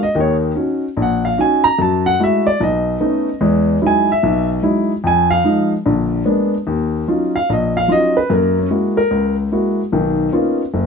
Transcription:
0.03 0.16 D#5 medium
0.15 0.50 D#2 medium
0.15 0.51 D#3 medium
0.20 0.35 C#5 medium
0.55 0.83 C#4 medium
0.55 0.83 D#4 soft
0.55 0.84 F#4 medium
0.97 1.32 A#1 medium
1.02 1.25 F#5 medium
1.25 1.38 F5 medium
1.38 1.65 C#4 medium
1.38 1.65 D#4 medium
1.38 1.66 F#4 medium
1.38 1.64 G#5 medium
1.64 1.78 A#5 loud
1.79 2.14 F#2 medium
1.79 2.14 F#3 medium
1.79 2.05 A5 medium
2.06 2.20 F#5 loud
2.20 2.47 G#3 medium
2.20 2.47 A3 soft
2.20 2.47 E4 soft
2.20 2.47 F#4 medium
2.20 2.47 E5 medium
2.47 2.60 D5 loud
2.60 2.95 B1 medium
2.60 3.39 D#5 medium
3.00 3.28 A3 medium
3.00 3.28 B3 soft
3.00 3.28 C#4 soft
3.00 3.28 D#4 medium
3.41 3.76 E2 medium
3.41 3.76 G#3 medium
3.82 4.09 F#3 medium
3.82 4.09 G#3 soft
3.82 4.10 D#4 medium
3.82 4.10 E4 medium
3.87 4.10 G#5 medium
4.12 4.48 E5 medium
4.23 4.58 B1 medium
4.62 4.90 F#3 medium
4.62 4.91 G#3 soft
4.62 4.91 D#4 soft
4.62 4.91 E4 medium
5.04 5.39 F2 medium
5.04 5.31 G#5 loud
5.31 5.68 F5 loud
5.44 5.72 F3 medium
5.44 5.72 G#3 medium
5.44 5.72 D#4 medium
5.86 6.21 A#1 medium
5.86 6.21 D3 medium
6.25 6.53 G#3 medium
6.25 6.53 A#3 soft
6.25 6.54 B3 medium
6.25 6.54 D4 medium
6.67 7.02 D#2 medium
7.08 7.35 F#3 soft
7.08 7.35 C#4 soft
7.08 7.35 D#4 soft
7.08 7.36 F4 medium
7.36 7.49 F5 medium
7.49 7.84 A#1 medium
7.49 7.76 D#5 medium
7.77 7.90 F5 loud
7.88 8.16 F#3 medium
7.88 8.17 C#4 soft
7.88 8.17 D#4 soft
7.88 8.17 F4 medium
7.88 8.16 D#5 medium
8.17 8.30 B4 medium
8.30 8.65 F#2 medium
8.30 8.65 A#3 medium
8.34 8.57 A#4 medium
8.59 8.72 C#4 medium
8.70 8.98 G#3 soft
8.70 8.98 A#3 soft
8.70 8.98 E4 soft
8.70 8.98 F#4 medium
8.97 9.35 A#4 medium
9.11 9.46 C#2 medium
9.52 9.80 G#3 medium
9.52 9.80 A#3 soft
9.52 9.80 E4 soft
9.52 9.80 F#4 medium
9.92 10.28 B1 medium
9.92 10.28 D#3 medium
10.32 10.61 A#3 medium
10.32 10.61 B3 soft
10.32 10.61 C#4 soft
10.32 10.61 D#4 soft
10.32 10.61 F4 medium
10.74 10.86 F#1 medium

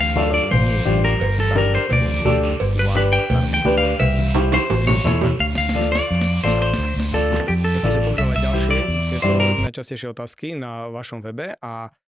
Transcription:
0.00 0.38 D2 medium
0.00 0.33 F5 loud
0.16 0.41 D4 medium
0.16 0.41 F4 medium
0.16 0.41 A4 medium
0.16 high conga medium
0.16 short guiro medium
0.34 0.50 D5 medium
0.34 short guiro medium
0.51 0.79 A1 medium
0.51 1.04 C5 medium
0.51 cowbell medium
0.51 high conga soft
0.51 low conga medium
0.51 long guiro medium
0.85 1.14 A1 medium
0.85 1.10 D4 medium
0.85 1.10 F4 medium
0.85 1.10 G4 medium
0.85 high conga medium
0.85 short guiro medium
1.04 1.37 A#4 medium
1.04 short guiro medium
1.20 1.77 G1 medium
1.20 cowbell loud
1.20 high conga soft
1.20 long guiro medium
1.38 1.56 A4 medium
1.38 high conga medium
1.55 1.80 D4 medium
1.55 1.80 G4 medium
1.55 1.80 A#4 medium
1.55 1.73 A#4 medium
1.55 high conga loud
1.55 short guiro medium
1.73 1.90 C5 medium
1.73 short guiro medium
1.90 2.19 D2 medium
1.90 2.40 D5 medium
1.90 cowbell medium
1.90 high conga soft
1.90 low conga medium
1.90 long guiro medium
2.08 high conga medium
2.25 2.53 D2 medium
2.25 2.50 D4 medium
2.25 2.50 G4 medium
2.25 2.50 A4 medium
2.25 high conga medium
2.25 low conga medium
2.25 low timbale medium
2.25 short guiro medium
2.43 short guiro medium
2.60 3.17 G1 medium
2.60 cowbell loud
2.60 high conga soft
2.60 long guiro medium
2.79 2.84 B4 medium
2.95 3.19 D4 medium
2.95 3.20 G4 medium
2.95 3.20 B4 medium
2.95 3.02 B4 loud
2.95 high conga medium
2.95 short guiro medium
3.13 3.53 G5 loud
3.13 short guiro medium
3.30 3.58 D2 medium
3.30 cowbell medium
3.30 high conga soft
3.30 low conga medium
3.30 long guiro medium
3.48 high conga medium
3.54 3.75 G5 loud
3.65 3.93 D2 medium
3.65 3.89 D4 medium
3.65 3.90 G4 medium
3.65 3.90 B4 medium
3.65 high conga medium
3.65 low timbale medium
3.65 short guiro medium
3.78 3.99 F5 medium
3.83 short guiro medium
4.00 4.56 C2 medium
4.00 4.32 E5 loud
4.00 cowbell loud
4.00 high conga soft
4.00 low conga medium
4.00 long guiro medium
4.19 high conga medium
4.35 4.59 E4 medium
4.35 4.59 G4 medium
4.35 4.60 C5 medium
4.35 high conga medium
4.35 high timbale medium
4.35 short guiro medium
4.52 4.86 C5 medium
4.52 high conga loud
4.52 high timbale medium
4.52 short guiro medium
4.70 4.98 A1 medium
4.70 cowbell medium
4.70 high conga medium
4.70 low timbale medium
4.70 long guiro medium
4.87 5.20 C#5 medium
4.87 low conga medium
4.87 low timbale medium
5.04 5.32 E2 medium
5.04 5.29 E4 medium
5.04 5.29 A4 medium
5.04 5.29 C#5 medium
5.04 low conga medium
5.04 short guiro medium
5.21 low conga medium
5.21 low timbale medium
5.21 short guiro medium
5.40 5.54 D2 medium
5.40 5.45 F5 medium
5.40 long guiro medium
5.58 5.99 D2 medium
5.58 5.90 F5 medium
5.74 5.99 F4 medium
5.74 5.99 A4 medium
5.74 5.99 D5 medium
5.74 high conga medium
5.74 short guiro medium
5.92 6.41 D5 medium
5.92 short guiro medium
6.09 6.38 F2 medium
6.09 long guiro medium
6.44 6.72 A1 medium
6.44 6.68 F4 medium
6.44 6.69 A4 medium
6.44 6.61 C5 medium
6.44 6.69 D5 medium
6.44 high conga medium
6.44 short guiro medium
6.62 6.94 C5 medium
6.62 short guiro medium
6.78 6.93 D2 loud
6.78 long guiro medium
6.96 7.38 D2 medium
7.13 7.38 F4 medium
7.13 7.38 A4 medium
7.13 7.47 A4 medium
7.13 7.39 D5 medium
7.13 high conga medium
7.13 short guiro medium
7.31 high conga medium
7.31 short guiro medium
7.48 7.77 F2 medium
7.48 7.53 G4 medium
7.48 long guiro medium
7.64 7.98 A4 medium
7.83 8.11 A1 loud
7.83 8.08 F4 medium
7.83 8.08 A4 medium
7.83 8.08 D5 medium
7.83 high conga medium
7.83 short guiro medium
8.01 short guiro medium
8.18 8.32 C2 loud
8.18 8.23 E5 medium
8.18 long guiro medium
8.36 8.78 C2 medium
8.36 8.70 E5 medium
8.53 8.78 E4 medium
8.53 8.78 G4 medium
8.53 8.78 C5 medium
8.53 high conga medium
8.53 short guiro medium
8.70 9.20 D5 medium
8.70 high conga medium
8.70 short guiro medium
8.88 9.16 E2 medium
8.88 long guiro medium
9.22 9.52 G2 loud
9.22 9.48 E4 medium
9.22 9.48 G4 medium
9.22 9.39 C5 medium
9.22 9.48 D5 medium
9.22 high conga medium
9.22 short guiro medium
9.40 9.67 A#4 medium
9.40 short guiro medium
9.58 9.67 G1 medium
9.58 long guiro medium

